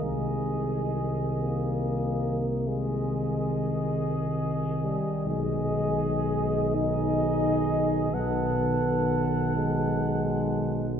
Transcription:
X:1
M:12/8
L:1/8
Q:3/8=44
K:Ablyd
V:1 name="Cornet"
e4- e z e6 | e3 e3 ^f4- f z |]
V:2 name="Flugelhorn"
A4- A z A6 | A3 A3 =A4- A z |]
V:3 name="Euphonium" clef=bass
A,2 z B,3 A,4 z G, | A,3 E3 =B,3 A,3 |]
V:4 name="Trombone" clef=bass
E,4- E, z E,6 | E,3 E,3 ^D,4- D, z |]
V:5 name="Tuba" clef=bass
C,,8- C,,3 z | _C,,6 =B,,,6 |]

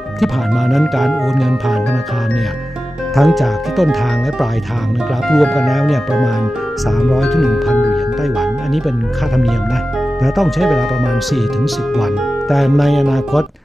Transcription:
X:1
M:5/4
L:1/16
Q:1/4=134
K:Fm
V:1 name="Glockenspiel"
z16 a'4 | b'12 z4 b'4- | b'2 z6 a'12 | z4 g'4 f' a'8- a'3- |
a' z16 z3 | z16 z4 |]
V:2 name="Clarinet"
e3 f3 f4 e4- e c e2 d2 | c2 z4 c4 c2 e6 z2 | z4 e2 f4 e4 c2 A2 B2 | A16 z4 |
c4 f4 e4 e2 e4 c2 | A4 A4 B4 A6 z2 |]
V:3 name="Nylon-string guitar"
z2 C2 F2 C2 A4 C2 A2 C2 G2 | z2 C2 F2 C2 A4 C2 A2 C2 G2 | z2 C2 F2 C2 A4 C2 A2 C2 G2 | z2 C2 F2 C2 A4 C2 A2 C2 G2 |
z2 C2 F2 C2 A4 C2 A2 C2 G2 | z2 C2 F2 C2 A4 C2 A2 C2 G2 |]
V:4 name="Upright bass" clef=bass
A,,,16- A,,,4 | F,,,16- F,,,4 | A,,,16- A,,,4 | F,,,16- F,,,4 |
F,,,16- F,,,4 | F,,,16- F,,,4 |]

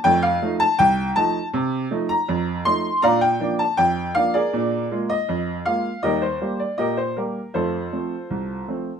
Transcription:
X:1
M:2/4
L:1/16
Q:1/4=80
K:Bb
V:1 name="Upright piano"
g f2 a g2 a2 | z3 b3 c'2 | [dfb] g2 a g2 f [_ABd]- | [_ABd]3 e3 f2 |
[GBe] c2 d [GBe] c B2 | [FAc]8 |]
V:2 name="Upright piano"
[F,,A,]2 [F,A,E]2 C,,2 [F,A,E]2 | C,2 [F,A,E]2 F,,2 [F,A,E]2 | [B,,D]2 [F,B,D]2 F,,2 [F,B,D]2 | [B,,D]2 [_A,B,F]2 F,,2 [A,B,F]2 |
[E,,G,]2 [G,B,G]2 B,,2 [G,B,G]2 | [F,,A,]2 [F,A,C]2 C,,2 [F,A,C]2 |]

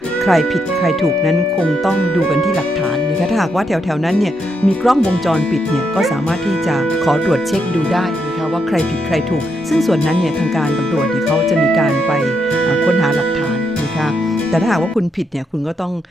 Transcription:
X:1
M:4/4
L:1/16
Q:1/4=96
K:Amix
V:1 name="Clarinet"
B4 c2 d4 B4 c2 | d6 z8 z2 | z4 A2 c2 B8 | A12 z4 |
z4 A2 c B d2 e2 c2 B2- | B8- B2 z6 |]
V:2 name="Steel-string acoustic guitar"
[B,,F,B,DF]2 [B,DF]2 [F,B,DF]6 [B,DF]2 [F,B,DF]2 [B,DF]2 | [B,,F,B,DF]2 [B,DF]2 [F,B,DF]6 [B,DF]2 [F,B,DF]2 [B,DF]2 | [A,,E,A,B,E]2 [A,B,E]2 [E,A,B,E]2 [A,B,E]2 [A,,E,A,B,E]4 [E,A,B,E]2 [A,B,E]2 | [E,,B,,E,A,B,E]2 [E,A,B,E]2 [E,A,B,E]4 [E,,B,,E,A,B,E]4 [E,A,B,E]2 [E,A,B,E]2 |
[A,,E,A,B,E]2 [A,B,E]2 [E,A,B,E]2 [A,B,E]2 [A,,E,A,B,E]4 [E,A,B,E]2 [A,B,E]2 | [A,,E,A,B,E]2 [A,B,E]2 [E,A,B,E]2 [A,B,E]2 [A,,E,A,B,E]4 [E,A,B,E]4 |]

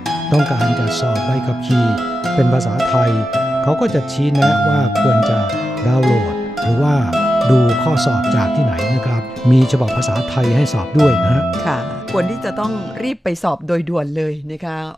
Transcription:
X:1
M:4/4
L:1/16
Q:1/4=110
K:none
V:1 name="Bouzouki"
^g2 g/2 f/2 g f2 e2 g4 f2 e2 | f4 e2 d2 e6 z3/2 ^g/2 | f4 e2 d2 ^B2 =B2 ^G3 z | f4 e2 d2 e2 f2 e3 z |
c6 d2 e2 d2 B4 | e4 d4 e6 z2 |]
V:2 name="Steel-string acoustic guitar"
E,4 [B,E^G]4 B,,4 [B,EG]4 | F,4 [CFA]4 C,4 [CFA]4 | ^G,,4 [^G,^B,^D]4 ^D,4 [G,B,D]4 | E,,4 [^G,B,E]4 B,,4 [G,B,E]4 |
A,,4 [A,CE]4 E,,4 [A,CE]4 | F,,4 [A,CF]4 C,4 [A,CF]4 |]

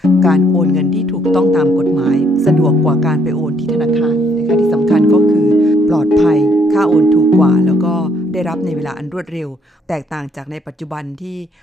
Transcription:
X:1
M:6/8
L:1/16
Q:3/8=49
K:F#
V:1 name="Steel tongue drum"
C F2 C2 z A2 C F A,2 | F2 A,2 z2 A A,2 z G2 | D G2 D2 z G2 D G A,2 | F2 A,2 z2 A A,2 z G2 |]
V:2 name="Steel tongue drum"
F,6 C4 C z | D,6 A,4 A, z | G,6 D4 D z | F,6 C4 C z |]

